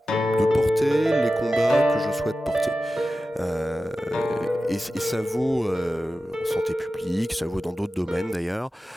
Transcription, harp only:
0.12 A4
0.51 A4
0.91 A#4
1.06 E5
1.12 D5
1.53 E5
1.73 D5
2.46 E5
2.55 D5
2.97 A#4
3.97 A4
4.16 A#4
4.97 A4
5.75 A#4
6.33 A4
6.51 A#4
8.08 A4

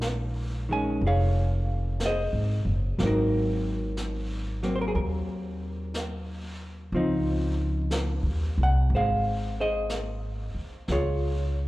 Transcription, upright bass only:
Already playing: A#1
1.01 F1
2.33 G#1
2.65 F#1
2.98 G#1
4.95 D#2
6.92 C#2
8.23 D#2
8.58 C2
8.90 G#1
10.54 muted upright bass stroke
10.88 C#2

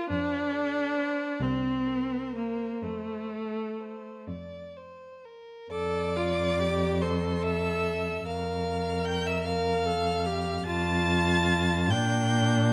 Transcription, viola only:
0.10 D4
1.42 C4
2.35 A#3
2.84 A3
5.72 A4
6.16 F4
6.60 G4
7.02 A4
8.26 A#4
9.47 A#4
9.85 A4
10.26 G4
10.67 F4
11.92 D4

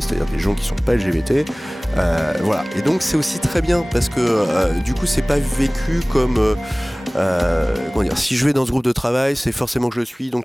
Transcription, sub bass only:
Already playing: D1
0.43 D1
0.79 G#1
1.83 G#1
3.56 G1
4.62 G1
4.97 D1
6.02 D1
6.36 G#1
7.41 G#1

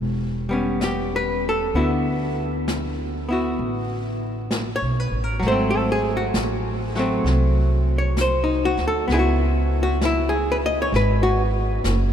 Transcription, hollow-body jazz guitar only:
Already playing: G3 B3 C#4
0.49 G3 B3 C#4
0.84 G4
1.16 B4
1.49 A4
1.75 D3 B3 E4 F#4
3.29 B3 E4 F#4
4.76 C#5
5.00 B4
5.24 A#4
5.40 F#3
5.47 A3 C5
5.52 C4
5.70 A4
5.92 G#4
6.17 F#4
6.96 F#3 A3 C4
7.98 C#5
8.21 C5
8.44 D#4
8.65 F#4
8.88 A4
9.08 B3
9.12 E4 G#4
9.19 F#4
9.83 F#4
10.05 E4
10.29 G#4
10.52 B4
10.66 D#5
10.82 C#5
10.96 B4
11.23 F#4

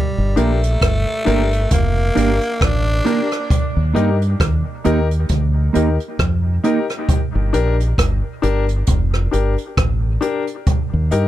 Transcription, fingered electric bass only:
0.18 G1
0.37 A#1
0.82 G1
1.27 G1
1.72 F1
2.17 G1
2.61 A1
3.77 D#2
3.96 G2
4.41 D#2
4.86 D#2
5.30 D2
5.76 D#2
6.20 F2
7.35 G1
7.54 A#1
7.99 G1
8.43 G1
8.88 F1
9.34 G1
9.78 A1
10.94 D#2
11.13 G2

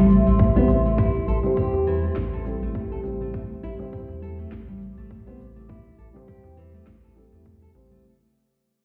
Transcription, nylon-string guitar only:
0.27 A3
0.56 B3
0.86 A3
0.98 E4
1.28 A4
1.57 G4
1.87 E3
2.03 A3
2.33 A4
2.63 A3
2.92 A4
3.21 A3
3.34 A3
3.63 E4
3.93 C4
4.22 A4
4.39 A3
4.68 G3
4.98 A3
5.27 B3
5.56 A3
5.69 E4
5.98 A4
6.28 G4
6.57 E3
6.74 A3
7.04 A4
7.32 A3
7.62 A4
7.92 A3

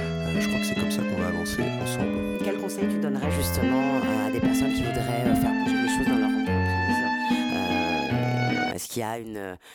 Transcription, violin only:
Already playing: E5
1.00 C5
1.21 D5
1.61 E5
1.80 C5
2.02 B4
3.24 C5
4.45 E5
4.84 F5
5.46 A5
5.66 G5
5.87 A5
6.07 G5
6.47 A5
7.30 G#5
8.10 F#5

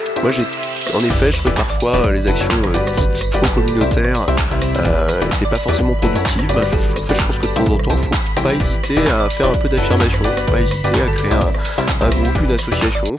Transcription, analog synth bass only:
1.10 E1
1.47 E1
1.93 E1
2.27 F#1
2.40 F#1
2.74 G1
2.98 G1
3.34 G1
3.81 C2
4.28 C2
4.51 C2
4.85 E1
5.22 E1
5.69 E2
6.02 F#1
6.15 F#2
6.49 G1
6.73 G1
7.09 G1
7.56 C2
7.90 C2
8.37 C2
8.60 E1
8.97 E1
9.43 E1
9.77 F#1
9.90 F#2
10.24 G1
10.48 G1
10.84 G1
11.31 C2
11.78 C2
12.01 C2
12.35 E1
12.72 E1

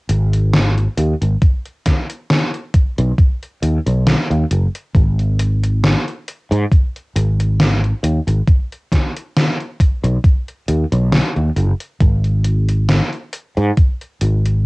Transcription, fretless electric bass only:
0.09 G#1
0.97 D#2
1.21 G#1
2.98 B1
3.62 D#2
3.86 B1
4.31 D#2
4.51 F#1
4.95 G#1
6.51 G#2
7.15 G#1
8.03 D#2
8.27 G#1
10.04 B1
10.68 D#2
10.92 B1
11.36 D#2
11.56 F#1
12.01 G#1
13.57 G#2
14.21 G#1

